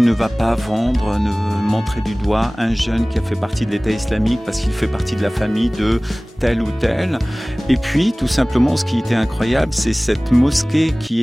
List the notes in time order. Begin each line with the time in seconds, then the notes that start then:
Already playing: D#5
0.03 closed hi-hat
0.12 A1
0.21 C#5, snare, closed hi-hat
0.30 A1
0.39 kick, closed hi-hat
0.49 A1
0.58 E5, snare, closed hi-hat
0.76 closed hi-hat
0.85 F#1
0.94 A1 G#3 C#4 F#4 A5, kick, closed hi-hat
1.13 C#2, closed hi-hat
1.31 F#2, closed hi-hat
1.50 G#3 C#4 F#4, closed hi-hat
1.69 A2, closed hi-hat
1.87 kick, closed hi-hat
1.97 A1
2.06 snare, closed hi-hat
2.14 A1
2.24 kick, closed hi-hat
2.32 A1
2.42 snare, closed hi-hat
2.61 closed hi-hat
2.69 F#1
2.78 A1 A3 E4, kick, closed hi-hat
2.97 C#2 F#3 B3 D#4, closed hi-hat
3.16 F#2, kick, closed hi-hat
3.34 closed hi-hat
3.53 A2 F#3 B3 D#4, kick, closed hi-hat
3.71 closed hi-hat
3.79 A1
3.90 E3 C#4, snare, closed hi-hat
3.98 A1
4.08 kick, closed hi-hat
4.16 A1
4.26 A3 E4, snare, closed hi-hat
4.45 closed hi-hat
4.53 F#1
4.63 A1 A3 F#4, kick, closed hi-hat
4.80 C#2, snare, closed hi-hat
5.00 F#2 F#3 B3 D#4, kick, closed hi-hat
5.18 closed hi-hat
5.36 A2 F#3 B3 D#4, kick, closed hi-hat
5.55 closed hi-hat
5.63 A1
5.73 snare, closed hi-hat
5.81 A1
5.92 kick, closed hi-hat
6.00 A1
6.10 snare, closed hi-hat
6.28 closed hi-hat
6.37 F#1
6.47 A1 A3 E4, kick, closed hi-hat
6.64 C#2 F#3 B3 D#4, closed hi-hat
6.84 F#2, kick, closed hi-hat
7.02 closed hi-hat
7.21 A2 F#3 B3 D#4 E4, kick, closed hi-hat
7.40 closed hi-hat
7.47 A1
7.58 E3 C#4, snare, closed hi-hat
7.65 A1
7.76 kick, closed hi-hat
7.84 A1
7.94 A3 E4, snare, closed hi-hat
8.13 closed hi-hat
8.21 F#1
8.31 A1 C#4 A4, kick, closed hi-hat
8.48 C#2 F#3 B3 E4, closed hi-hat
8.67 F#2, closed hi-hat
8.87 closed hi-hat
9.03 A2 F#3 B3 D#4, snare, closed hi-hat
9.23 kick, closed hi-hat
9.32 A1
9.41 snare, closed hi-hat
9.50 A1
9.60 kick, closed hi-hat
9.69 A1
9.77 B1, snare, closed hi-hat
9.96 A1, closed hi-hat
10.15 A1 F#3 B3 D#4 E4, kick, closed hi-hat
10.32 D#2, closed hi-hat
10.52 G#2, kick, closed hi-hat
10.71 closed hi-hat
10.89 A2 F#3 D#4, kick, closed hi-hat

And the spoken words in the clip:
ne va pas vendre, ne montrer du doigt un jeune qui a fait partie de l'État islamique parce qu'il fait partie de la famille de tel ou tel. Et puis, tout simplement, ce qui était incroyable, c'est cette mosquée qui